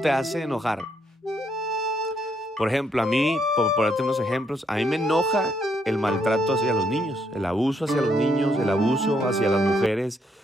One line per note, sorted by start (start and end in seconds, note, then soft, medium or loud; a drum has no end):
0.00 1.69 E3 medium
0.00 0.53 E5 medium
0.05 0.15 E4 soft
0.14 0.24 G4 soft
0.22 0.33 E4 soft
0.31 0.40 G4 soft
0.38 0.58 E4 medium
0.80 high woodblock medium
1.24 1.40 G4 medium
1.24 1.50 G5 medium
1.38 1.47 C5 soft
1.45 2.57 A4 medium
1.45 2.14 A5 loud
2.15 2.55 A5 medium
2.57 high woodblock medium
3.01 3.25 C5 medium
3.01 3.25 C6 medium
3.23 3.30 D5 medium
3.23 3.91 D6 medium
3.29 3.37 E5 medium
3.35 3.90 D5 medium
3.89 4.32 C5 medium
3.89 4.33 C6 medium
4.32 high woodblock medium
4.75 4.96 G4 medium
4.75 4.98 G5 medium
4.97 5.65 A4 medium
4.97 5.63 A5 loud
5.61 5.85 G4 medium
5.61 5.84 G5 medium
5.84 6.09 G4 medium
5.84 6.08 G5 medium
6.07 8.78 A2 medium
6.07 6.21 A4 medium
6.07 6.16 A5 medium
6.07 high woodblock medium
6.15 6.22 G5 medium
6.21 7.40 A4 medium
6.21 7.43 A5 loud
6.98 low woodblock soft
7.87 9.22 D3 medium
7.87 8.58 D3 medium
7.87 9.86 D4 medium
7.87 8.58 D4 medium
7.87 8.12 D5 medium
7.87 high woodblock medium
8.10 9.86 E4 medium
8.10 8.57 E5 medium
8.55 8.79 G3 medium
8.55 9.22 G4 medium
8.55 8.81 G4 medium
8.55 8.79 G5 medium
8.78 9.00 A3 medium
8.78 9.00 A4 medium
8.78 9.00 A5 medium
9.00 9.21 A3 medium
9.00 9.81 A4 medium
9.00 9.26 A4 medium
9.00 9.15 A5 medium
9.15 9.24 A5 medium
9.20 9.86 G3 medium
9.20 9.29 G4 medium
9.20 9.86 G4 medium
9.20 9.86 G5 loud
9.29 9.37 G4 medium
9.37 9.46 G4 medium
9.46 9.52 G4 medium
9.52 9.59 G4 medium
9.60 9.67 G4 medium
9.66 9.74 G4 medium
9.66 high woodblock soft
9.75 9.86 G4 medium
9.81 9.86 A4 soft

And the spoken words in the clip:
te hace enojar? Por ejemplo, a mí, por ponerte unos ejemplos, a mí me enoja el maltrato hacia los niños, el abuso hacia los niños, el abuso hacia las mujeres,